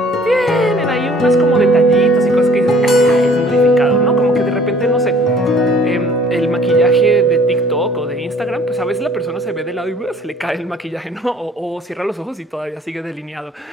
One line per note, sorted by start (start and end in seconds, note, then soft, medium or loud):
0.00 1.54 F#3 medium
0.00 0.42 F#4 soft
0.00 0.12 A#4 soft
0.00 0.43 C#5 medium
0.13 0.43 A#4 soft
0.47 2.62 E3 medium
0.47 2.67 G#4 medium
0.84 1.91 F#4 soft
1.20 2.29 B3 medium
1.55 2.62 G#3 soft
1.92 2.62 F#4 soft
2.30 3.48 B3 soft
2.68 5.27 C#3 medium
2.68 2.88 G#4 medium
2.88 5.27 B4 soft
3.08 4.34 E4 soft
3.49 4.79 B3 soft
3.90 5.21 G#3 soft
4.35 5.21 E4 soft
4.80 5.46 B3 soft
5.26 9.50 B2 soft
5.37 9.61 F#3 soft
5.46 6.68 D#4 soft
5.57 6.74 F#4 soft
5.67 6.69 B4 soft
6.69 10.93 B4 soft
6.74 10.98 D#5 soft